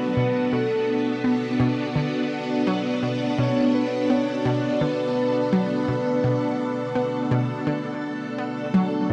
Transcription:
0.00 9.13 B3 medium
0.00 9.10 D4 medium
0.00 9.13 F#4 medium
0.00 9.13 A4 medium
0.00 0.48 B4 medium
0.00 9.11 F#5 medium
0.17 0.49 B2 medium
0.52 0.66 B2 medium
0.52 1.56 A4 medium
1.24 1.37 B3 medium
1.60 1.81 B2 medium
1.95 2.08 D3 medium
2.67 2.80 F#3 medium
3.02 3.35 B2 medium
3.38 3.51 B2 medium
3.38 3.76 C#5 loud
3.74 4.12 B4 loud
4.10 4.23 B3 medium
4.10 4.47 C#5 loud
4.45 4.67 B2 medium
4.45 4.83 D5 loud
4.81 4.94 D3 medium
4.81 8.38 B4 loud
5.53 5.65 F#3 medium
5.88 6.21 B2 medium
6.24 6.37 B2 medium
6.95 7.08 B3 medium
7.31 7.53 B2 loud
7.67 7.80 D3 medium
8.38 8.71 B3 medium
8.74 9.06 F#3 loud
9.10 9.13 A2 medium
9.10 9.13 C#5 loud

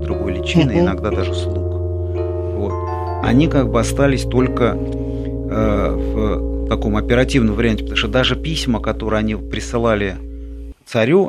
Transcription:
0.00 1.09 D#2 medium
0.00 1.09 D#3 medium
0.00 0.10 F4 medium
0.00 0.11 F#4 medium
0.00 0.12 C#5 medium
0.00 0.13 D#5 medium
0.10 0.97 F4 medium
0.10 0.98 F#4 medium
0.10 0.98 C#5 medium
0.10 0.99 D#5 medium
1.12 3.20 F2 medium
1.12 2.00 F4 medium
1.12 2.00 F#4 medium
1.12 2.01 A4 medium
1.12 1.20 C#5 medium
1.21 2.05 D#5 medium
2.15 3.07 F4 medium
2.15 3.07 F#4 medium
2.15 3.08 A4 medium
2.15 3.08 D#5 medium
2.70 2.86 A5 soft
2.70 2.87 C6 medium
2.87 3.05 F#5 medium
2.87 3.05 A5 medium
3.07 3.41 F5 medium
3.23 5.59 A#1 medium
3.23 5.59 A#2 medium
3.23 4.20 C#4 medium
3.23 4.21 G#4 medium
3.23 4.21 A#4 medium
3.23 4.22 C5 medium
4.37 4.45 C4 soft
4.37 5.43 G#4 soft
4.37 5.44 A#4 soft
4.37 5.44 D#5 medium
4.44 5.46 C#4 medium
5.57 9.08 C#4 medium
5.61 9.15 A#1 medium
5.61 9.13 G#4 medium
5.61 9.16 A#4 medium
5.69 9.20 C5 medium

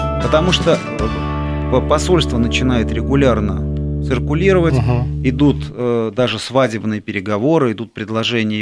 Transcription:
0.00 0.61 C#2 medium
0.00 1.00 D2 medium
0.00 0.73 D4 medium
0.00 0.20 F#4 medium
0.00 0.20 A4 medium
0.00 0.24 E5 medium
0.20 0.35 E4 medium
0.20 0.33 B4 medium
0.20 snare soft
0.27 0.79 D5 medium
0.33 1.00 F#4 soft
0.33 0.46 A4 medium
0.46 1.00 A2 medium
0.46 0.73 F#5 medium
0.46 snare medium
0.60 snare medium
0.73 0.96 D4 medium
0.73 0.86 E5 medium
0.73 snare medium
0.87 0.98 D5 medium
0.99 5.62 D2 medium
0.99 5.67 D2 medium
0.99 5.68 D3 medium
0.99 1.03 D5 medium
0.99 5.63 D5 medium
0.99 kick medium
0.99 crash medium
1.03 5.68 A3 medium
1.03 1.07 F#5 medium
1.03 5.70 A5 medium
1.09 5.71 F#4 medium
1.09 5.68 D6 medium

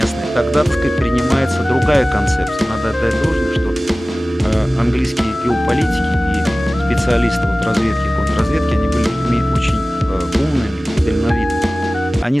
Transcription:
0.00 0.63 D2 medium
0.00 0.61 C4 medium
0.00 0.62 D4 medium
0.00 0.53 F4 medium
0.00 0.21 C5 medium
0.00 0.20 F5 medium
0.00 snare loud
0.00 hi-hat pedal medium
0.00 ride medium
0.22 0.34 A4 medium
0.22 0.33 E5 medium
0.22 snare soft
0.34 0.53 A4 medium
0.34 0.53 D5 medium
0.54 0.85 F4 medium
0.54 0.84 C5 medium
0.54 snare soft
0.54 ride medium
0.63 1.27 D#2 loud
0.63 3.19 C#4 medium
0.63 3.20 D#4 medium
0.63 3.19 F#4 medium
0.63 kick loud
0.63 ride medium
0.69 3.21 A#4 medium
0.69 0.98 C#5 medium
0.98 1.33 D#5 medium
0.98 kick medium
1.18 ride medium
1.30 1.92 F2 medium
1.30 1.63 F5 loud
1.30 snare loud
1.30 hi-hat pedal soft
1.30 ride medium
1.51 snare soft
1.65 2.50 F#5 loud
1.82 kick medium
1.82 snare soft
1.82 ride medium
1.95 2.44 C#2 medium
1.95 kick medium
1.95 ride medium
2.27 kick medium
2.47 2.92 D#5 loud
2.47 muted upright bass stroke soft
2.47 ride soft
2.59 3.21 C#2 medium
2.59 snare loud
2.59 hi-hat pedal soft
2.59 ride medium
2.93 3.85 C5 medium
3.11 snare soft
3.11 ride medium
3.21 3.85 D2 medium
3.21 5.45 C4 medium
3.21 5.46 D4 medium
3.21 5.44 F4 medium
3.21 kick loud
3.21 ride medium
3.25 5.46 E4 medium
3.25 5.47 A4 medium
3.56 kick medium
3.76 ride medium
3.88 4.50 E2 medium
3.88 snare loud
3.88 hi-hat pedal soft
3.88 ride medium
4.08 snare soft
4.40 kick medium
4.40 snare soft
4.40 ride medium
4.52 5.02 C2 medium
4.52 kick medium
4.52 ride medium
5.05 muted upright bass stroke soft
5.05 ride soft
5.17 5.79 D2 loud
5.17 5.52 E5 loud
5.17 snare loud
5.17 hi-hat pedal medium
5.17 ride medium
5.47 5.81 F3 soft
5.47 5.81 C4 soft
5.47 5.81 D4 soft
5.47 5.82 E4 soft
5.47 5.82 A4 soft
5.47 5.83 G5 loud
5.69 snare soft
5.69 ride medium
5.79 6.43 D#2 loud
5.79 8.36 F3 medium
5.79 8.34 F#3 medium
5.79 8.35 C#4 medium
5.79 8.35 D#4 medium
5.79 6.47 F#5 loud
5.79 kick loud
5.79 ride medium
5.84 8.37 A#4 medium
6.14 kick medium
6.34 ride medium
6.45 7.08 C#2 medium
6.45 6.75 C#5 medium
6.45 snare loud
6.45 hi-hat pedal soft
6.45 ride medium
6.66 snare soft
6.74 6.81 E5 medium
6.80 7.11 F5 loud
6.98 kick medium
6.98 snare soft
6.98 ride medium
7.10 7.72 A#1 medium
7.10 7.79 F5 loud
7.10 kick medium
7.10 ride medium
7.43 kick medium
7.63 ride soft
7.74 8.37 C#2 loud
7.74 8.43 D#5 loud
7.74 snare loud
7.74 hi-hat pedal medium
7.74 ride medium
8.27 snare soft
8.27 ride medium
8.37 9.01 D2 loud
8.37 10.93 F3 medium
8.37 10.93 C4 medium
8.37 10.94 D4 medium
8.37 10.95 E4 medium
8.37 kick loud
8.37 ride medium
8.41 10.95 A4 medium
8.41 9.07 D5 medium
8.72 kick loud
8.92 ride medium
9.04 9.66 C2 medium
9.04 10.66 E5 medium
9.04 snare loud
9.04 hi-hat pedal soft
9.04 ride medium
9.25 snare soft
9.55 kick medium
9.55 ride medium
9.68 10.30 D2 medium
9.68 kick medium
9.68 ride medium
10.01 kick medium
10.20 ride soft
10.32 10.95 D2 medium
10.32 snare loud
10.32 hi-hat pedal medium
10.32 ride medium
10.55 snare soft
10.85 snare soft
10.85 ride medium
10.95 11.59 D#2 loud
10.95 12.23 C#4 medium
10.95 12.23 D#4 medium
10.95 12.23 F#4 medium
10.95 kick medium
10.95 ride medium
11.00 12.23 A#4 medium
11.29 11.91 G#5 loud
11.29 kick medium
11.50 ride medium
11.62 12.23 F2 medium
11.62 snare loud
11.62 hi-hat pedal soft
11.62 ride medium
11.82 snare soft
11.94 12.09 F#5 medium
12.14 kick medium
12.14 snare soft
12.14 ride medium

